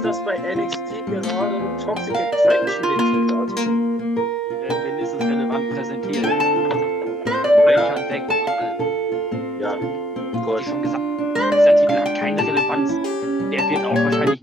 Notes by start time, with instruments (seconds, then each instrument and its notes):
Already playing: resonator guitar played with a steel bar C5
0.03 steel-string acoustic guitar D2 F4
0.38 steel-string acoustic guitar C4
0.55 steel-string acoustic guitar D3 F4
0.90 steel-string acoustic guitar C4
1.07 steel-string acoustic guitar A2 G3
1.23 steel-string acoustic guitar A3
1.40 steel-string acoustic guitar F4
1.59 steel-string acoustic guitar E2
1.94 steel-string acoustic guitar F2, resonator guitar played with a steel bar G5
2.09 steel-string acoustic guitar G2 A#4
2.14 resonator guitar played with a steel bar F5
2.32 resonator guitar played with a steel bar D5
2.44 steel-string acoustic guitar F4
2.50 resonator guitar played with a steel bar C5
2.62 steel-string acoustic guitar D3 F4
2.67 resonator guitar played with a steel bar G4
2.83 resonator guitar played with a steel bar F4
2.96 steel-string acoustic guitar A#3, resonator guitar played with a steel bar F4
3.13 steel-string acoustic guitar D3 A#3
3.48 steel-string acoustic guitar G3
3.57 steel-string acoustic guitar A#3
3.66 steel-string acoustic guitar D3 A#3
3.99 steel-string acoustic guitar A#3
4.16 steel-string acoustic guitar G2 A#4
4.50 steel-string acoustic guitar F4
4.69 steel-string acoustic guitar D3 A#4, resonator guitar played with a steel bar G5
5.01 steel-string acoustic guitar F4
5.19 steel-string acoustic guitar D3 A#3, resonator guitar played with a steel bar G5
5.52 steel-string acoustic guitar A#4
5.71 steel-string acoustic guitar D3 F4
6.03 steel-string acoustic guitar G3
6.13 steel-string acoustic guitar A#3
6.22 steel-string acoustic guitar D2 D3 C4 F4 A4, resonator guitar played with a steel bar A5
6.40 resonator guitar played with a steel bar A5
6.56 steel-string acoustic guitar F4
6.73 steel-string acoustic guitar D3 A4
7.07 steel-string acoustic guitar F4
7.25 steel-string acoustic guitar A2 C4, resonator guitar played with a steel bar C5
7.44 resonator guitar played with a steel bar D5
7.58 steel-string acoustic guitar A4
7.76 steel-string acoustic guitar D3 F4, resonator guitar played with a steel bar F5
7.96 resonator guitar played with a steel bar G5
8.11 steel-string acoustic guitar C4
8.28 steel-string acoustic guitar D2 A4, resonator guitar played with a steel bar A5
8.47 resonator guitar played with a steel bar F5
8.61 steel-string acoustic guitar F4
8.79 steel-string acoustic guitar D3 A4
9.12 steel-string acoustic guitar F4
9.31 steel-string acoustic guitar A2 C4
9.63 steel-string acoustic guitar A4
9.81 steel-string acoustic guitar D3 F4
10.16 steel-string acoustic guitar C4
10.33 steel-string acoustic guitar A#2 F4
10.66 steel-string acoustic guitar D4
10.84 steel-string acoustic guitar D3 F4
11.18 steel-string acoustic guitar D4
11.35 steel-string acoustic guitar F2 G#3, resonator guitar played with a steel bar C5
11.52 resonator guitar played with a steel bar D5
11.70 steel-string acoustic guitar F4
11.88 steel-string acoustic guitar D3 D4, resonator guitar played with a steel bar F5
12.06 resonator guitar played with a steel bar G5
12.21 steel-string acoustic guitar G#3
12.38 steel-string acoustic guitar A2 G4, resonator guitar played with a steel bar A5
12.57 resonator guitar played with a steel bar A5
12.72 steel-string acoustic guitar C#4
12.89 steel-string acoustic guitar E3 E4
13.04 steel-string acoustic guitar G4
13.22 steel-string acoustic guitar C#4
13.39 steel-string acoustic guitar E2 G3
13.58 resonator guitar played with a steel bar A5
13.72 steel-string acoustic guitar G4, resonator guitar played with a steel bar G5
13.90 steel-string acoustic guitar A#2
13.96 resonator guitar played with a steel bar C#5
14.12 resonator guitar played with a steel bar A4
14.23 steel-string acoustic guitar C#3, resonator guitar played with a steel bar G#4